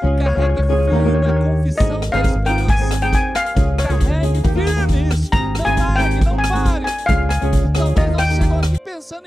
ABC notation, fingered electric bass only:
X:1
M:4/4
L:1/16
Q:1/4=136
K:Ab
V:1 name="Fingered electric bass" clef=bass
D,,3 D,,2 D,,3 E,,8 | A,,,3 A,,,2 A,,,8 z3 | D,,3 D,,2 =D,,3 E,,8 | A,,,3 A,,,2 A,,,8 z3 |
D,,3 D,,2 =D,,3 E,,8 |]